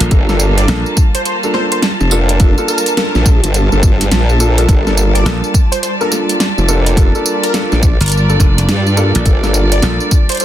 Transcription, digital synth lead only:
0.58 D5
1.15 C5
1.26 C5
1.54 C5
1.72 C5
2.68 A#4
2.97 A#4
5.15 D5
5.72 C5
5.83 C5
6.01 A#4
7.43 A#4
8.01 A#4
9.72 D5
10.30 C5
10.41 C5

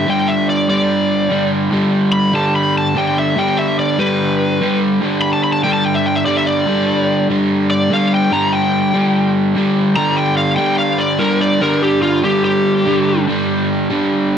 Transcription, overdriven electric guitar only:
0.07 G2 D3 G3
0.68 G2 D3 G3
1.30 G2 D3 G3
1.71 G2 D3 G3
2.33 G2 D3 G3
2.95 G2 D3 G3
3.35 G2 D3 G3
3.98 G2 D3 G3
4.61 G2 D3 G3
5.01 G2 D3 G3
5.64 G2 D3 G3
6.26 G2 D3 G3
6.66 G2 D3 G3
7.29 G2 D3 G3
7.90 G2 D3 G3
8.32 G2 D3 G3
8.94 G2 D3 G3
9.55 G2 D3 G3
9.96 G2 D3 G3
10.57 G2 D3 G3
11.20 G2 D3 G3
11.61 G2 D3 G3
12.23 G2 D3 G3
12.86 G2 D3 G3
13.28 G2 D3 G3
13.90 G2 D3 G3

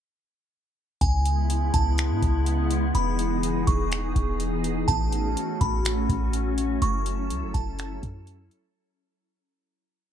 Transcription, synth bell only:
1.01 G#5
1.74 A5
2.95 B5
3.67 C#6
4.88 A5
5.61 B5
6.82 C#6
7.54 A5

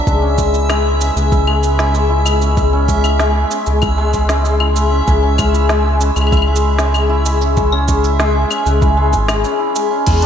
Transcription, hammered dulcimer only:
Already playing: F#3 B3 D4
0.07 G#3
0.22 C#4
0.38 G#3
0.53 E4
0.69 G#3
1.01 C#4
1.16 G#3
1.31 E4
1.47 G#3
1.78 C#4
1.94 G#3
2.10 E4
2.25 G#3
2.41 C#4
2.57 G#3
2.73 C#4
2.88 G#3
3.04 E4
3.19 G#3
3.51 C#4
3.66 G#3
3.82 E4
3.98 G#3
4.29 C#4
4.44 G#3
4.60 E4
4.76 G#3
4.91 C#4
5.07 G#3
5.23 C#4
5.38 G#3
5.54 E4
5.69 G#3
6.00 C#4
6.16 G#3
6.32 E4
6.47 G#3
6.78 C#4
6.94 G#3
7.09 E4
7.26 G#3
7.41 C#4
7.56 G#3
7.72 C#4
7.88 G#3
8.03 E4
8.19 G#3
8.50 C#4
8.65 G#3
8.81 E4
8.97 G#3
9.28 G#4
9.44 C#4
9.59 E4
9.75 G#3
9.91 C#4
10.06 G#3
10.22 D4

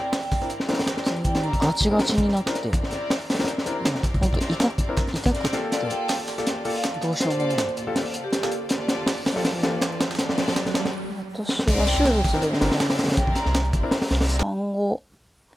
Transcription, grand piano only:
0.42 C4 D4 E4 A#4
0.69 C4 D4 E4 A#4
1.91 C4 D4 E4 A#4
2.47 C4 D4 E4 A#4
3.40 C4 D4 E4 A#4
3.67 C4 D4 E4 A#4
4.89 C4 D4 E4 A#4
5.53 A#3 F4 G4 A4
6.38 A#3 F4 G4 A4
6.65 A#3 F4 G4 A4
7.87 A#3 F4 G4 A4
8.43 A#3 F4 G4 A4
9.36 A#3 F4 G4 A4
9.63 A#3 F4 G4 A4
12.34 C4 D4 E4 A#4
12.61 C4 D4 E4 A#4
13.83 C4 D4 E4 A#4
14.39 C4 D4 E4 A#4

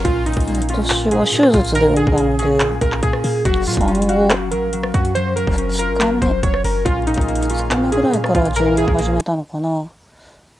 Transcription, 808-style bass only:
0.05 A#1
0.37 A#1
1.22 A#2
1.54 A#1
2.07 A#1
2.81 A#1
3.03 A#2
3.24 A#2
3.45 F#1
3.67 A#2
3.77 F#1
4.52 A#1
4.94 F#2
5.47 F#1
5.90 G#1
6.22 F#1
6.43 F#1
6.64 F#1
6.86 A#1
7.18 A#1
8.03 A#2
8.35 A#1
8.88 A#1

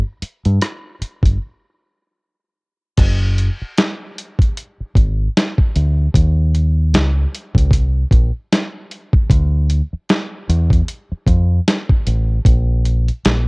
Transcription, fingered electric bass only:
0.22 muted fingered electric bass stroke
0.46 G2
1.01 muted fingered electric bass stroke
1.24 G1
2.99 F#1
3.62 muted fingered electric bass stroke
4.80 muted fingered electric bass stroke
4.96 G#1
5.76 D2
6.15 D#2
6.93 C#2
7.55 C#2
7.71 C2
8.12 A#1
9.30 D2
9.93 muted fingered electric bass stroke
10.49 E2
11.12 muted fingered electric bass stroke
11.27 F2
12.07 A1
12.46 A#1
13.26 A#1

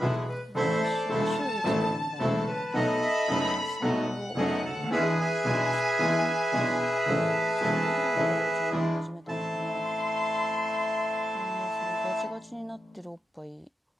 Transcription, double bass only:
0.00 B1
0.55 A1
1.10 E1
1.65 A1
2.20 E1
2.74 B1
3.28 F#1
3.82 B1
4.36 F#1
4.63 D2
4.90 E2
5.45 B1
5.99 E2
6.53 B1
7.07 A1
7.61 E1
8.15 A1
8.71 E2
9.27 A1

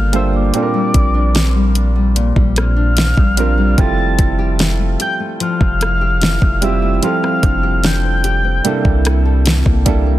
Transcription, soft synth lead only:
Already playing: F6
0.16 E6
0.36 D6
2.58 F6
3.80 A6
5.01 G6
5.42 F6
6.64 E6
7.05 F6
7.86 G6

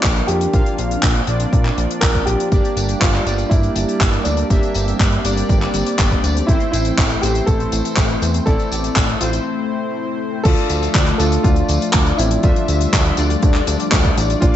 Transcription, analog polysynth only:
Already playing: A#3 D4 F4 D5
0.53 A#3 D4 F4 F5
1.28 A#3 D4 F4 D5
2.52 A#3 D4 G4 D5
3.26 A#3 D4 G4 D5
4.50 A#3 D4 G4 E5
5.25 A#3 D4 G4 D5
6.48 A3 C4 E4 C5
7.23 A3 C4 E4 C5
8.47 A3 C4 E4 D5
9.21 A3 C4 E4 C5
10.45 A3 D4 F4 D5
11.19 A3 D4 F4 D5
12.44 A3 D4 F4 E5
13.18 A3 D4 F4 D5
14.42 A#3 D4 F4 D5

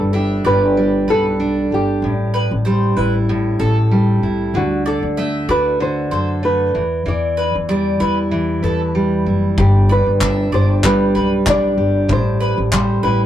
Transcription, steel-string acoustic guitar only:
Already playing: G3 D4 B4
0.14 D4
0.45 G4
0.77 G3
1.09 B4
1.40 D4
1.72 G4
2.04 A2
2.66 G3
2.97 E4
3.29 A2
3.60 A4
3.91 G3
4.23 E4
4.55 D3
5.18 A3
5.49 F#4
5.80 D3
6.11 A4
6.43 A3
6.75 E3
7.06 E3
7.69 G3
8.00 E4
8.31 E3
8.63 B4
8.95 G3
9.26 E4
9.59 G3
10.21 D4
10.53 G4
10.83 G3
11.15 B4
11.47 D4
11.78 G4
12.09 A2
12.72 G3
13.04 E4

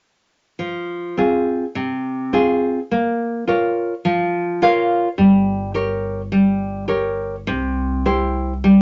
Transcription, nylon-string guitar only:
0.59 F3
1.17 C4 F4 G#4
1.75 C3
2.33 C4 F4 G#4
2.92 A#3
3.48 F4 A#4 C#5
4.05 F3
4.62 F4 A#4 C#5 F5
5.18 G3
5.74 G4 A#4 C#5
6.32 G3
6.88 G4 A#4 C#5
7.47 C3
8.05 E4 G4 C5
8.64 G3

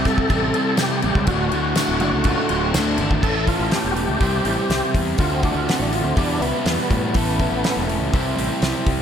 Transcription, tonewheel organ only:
0.05 A4
0.78 G4
1.04 G4
1.28 F#4
3.23 A4
3.48 F4
3.72 G4
3.91 F#4
3.96 G4
5.19 F4
5.32 C4
5.45 D4
5.58 F4
5.70 C4
5.82 D4
5.94 F4
6.04 C4
6.17 D4
6.42 B3

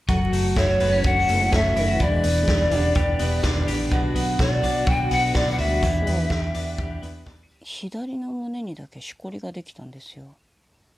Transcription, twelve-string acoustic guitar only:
0.09 F#3 A3 C#4 F#4
0.80 F#3 A3 C#4 F#4
1.04 F#3 A3 C#4 F#4
1.27 F#3 A3 C#4 F#4
1.51 F#3 A3 C#4 F#4
1.76 F#3 A3 C#4 F#4
2.01 E3 B3 D4 G4
2.72 E3 B3 D4 G4
2.96 E3 B3 D4 G4
3.19 E3 B3 D4 G4
3.43 E3 B3 D4 G4
3.68 E3 B3 D4 G4
3.91 B2 F#3 B3 D4 F#4
4.62 F#3 B3 D4 F#4
4.86 F#3 B3 D4 F#4
5.10 F#3 B3 D4 F#4
5.34 F#3 B3 D4 F#4
5.59 F#3 B3 D4 F#4
5.83 E3 B3 D4 G4
6.54 E3 B3 D4 G4
6.78 E3 B3 D4 G4
7.02 E3 B3 D4 G4
7.25 E3 B3 D4 G4
7.50 E3 B3 D4 G4

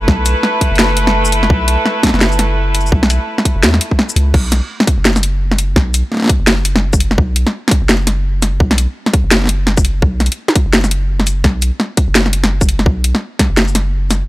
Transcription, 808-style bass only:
0.08 B1
0.72 F#1
1.50 B1
2.14 F#1
2.92 B1
3.56 F#1
3.63 E2
4.16 C#2
4.34 B1
4.98 F#1
5.76 B1
6.40 F#1
7.18 B1
7.82 F#1
8.60 B1
9.24 F#1
10.02 B1
10.66 F#1
11.44 B1
12.08 F#1
12.86 B1
13.50 F#1

